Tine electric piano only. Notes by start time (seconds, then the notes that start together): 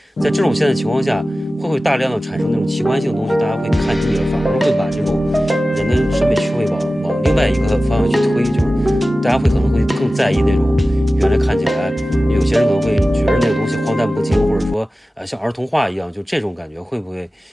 0.16 D#3 G3 A#3 D4
0.21 G4
2.35 D#3 G3 A#3 D4
2.40 A#4
2.85 F4 D5
3.14 F5
3.28 A#4 G5
3.56 F4 D5
3.68 D#3 G3 A#3 D4
3.73 F4
3.79 G4
5.02 D#3 G3 A#3 D4
5.07 G4
5.90 D#3 G3 A#3 D4
5.95 G4
7.25 D3 G#3 A#3 C4
7.30 G4
7.95 D3 G#3 A#3 C4
8.00 F4
8.57 D3 G#3 A#3 C4
8.62 D4
9.45 C#3 G#3 A#3 C4
9.49 D3 G4
10.32 D#3 A#3 C4 D4
10.36 G4
12.10 D#3 A#3 C4 D4
12.14 G4
12.97 D#3 A#3 C4 D4
13.01 G4
14.29 F3 G#3 C4 D#4
14.34 G#4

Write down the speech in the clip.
在这种现在情况下，会不会大量的产生那种奇观性的东西，大家会看腻了，反而会把这种人的审美趣味往往另外一个方向去推，就是大家会可能会更在意那种原来看起来。有些人可能会觉得那个东西荒诞不经，或者说呃像儿童画一样，就这种感觉会不会